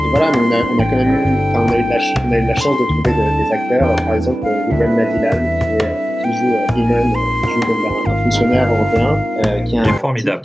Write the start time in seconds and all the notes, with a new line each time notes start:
Already playing: D2 G3 C4 D4 E4 A4 D5 C6
0.14 G3 C4 D4 E4 C5, cajon bass
0.34 cajon slap
0.61 muted fingered electric bass stroke, cajon slap
0.78 A1 G5, cajon slap
1.05 G3 C4 D4 E4, cajon slap
1.10 A4
1.23 G1, cajon slap
1.51 cajon slap
1.68 A1, cajon bass
1.98 cajon slap
2.15 C2, cajon slap
2.44 cajon slap
2.57 C6, cajon bass
2.88 D#2, cajon slap
2.90 cajon slap
3.04 D2 G3 C4 D4 E4 A5, cajon bass
3.08 A4
3.34 cajon slap
3.50 G5, cajon slap
3.79 E2 G3 C4 D4 E4 G5, cajon slap
3.83 B4
3.98 cajon slap
4.25 cajon slap
4.42 F5, muted fingered electric bass stroke, cajon slap
4.69 D2 G3 C4 D4 E4 E5, cajon slap
4.74 A4
4.80 B4
4.86 cajon slap
5.15 muted fingered electric bass stroke, cajon slap
5.32 E2, cajon bass
5.61 cajon bass
5.80 cajon slap
6.08 cajon slap
6.23 G5, cajon slap
6.52 cajon slap
6.54 cajon slap
6.68 A#1 G#3 C4 D#4 F4 A#4 G#5, cajon bass
6.98 cajon slap
7.14 C6, cajon slap
7.42 G#3 C4 D4 F4, cajon bass
7.46 A#4
7.51 D#4
7.62 cajon slap
7.89 muted fingered electric bass stroke, cajon slap
8.06 G#1 F5, cajon slap
8.33 G#3 C4 D#4 F4, cajon slap
8.37 A#4
8.51 G1, cajon slap
8.96 G#1, cajon bass
9.26 cajon slap
9.42 A#1, cajon slap
9.72 cajon slap
9.85 G1 G3 C4 D4 C6, cajon bass
9.89 F4 A4